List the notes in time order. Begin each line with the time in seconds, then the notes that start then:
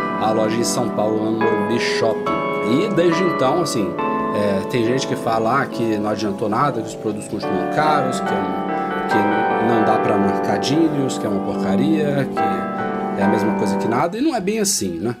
Already playing: B3 E4 B5
0.60 B3 E4
1.41 G#3 G#5
2.26 D4 E4 C#6
3.11 D4 E4 B5
3.98 A3 A5
4.85 C#4 E4
5.72 C#4 E4
6.59 D3
7.42 D4 F#4 D5
7.85 G4 E5
8.26 D4 F#4 A4 F#5
8.69 G4 E5
8.91 A4 F#5
9.11 B3 B4 G5
9.31 A4 F#5
9.50 F#4 D5
9.72 G4 E5
9.92 D4 G4 D5
10.73 D4 G4
11.55 G3
12.37 B3 G4 E5
12.78 A4 F#5
13.21 G3 B3 E4 B4 G5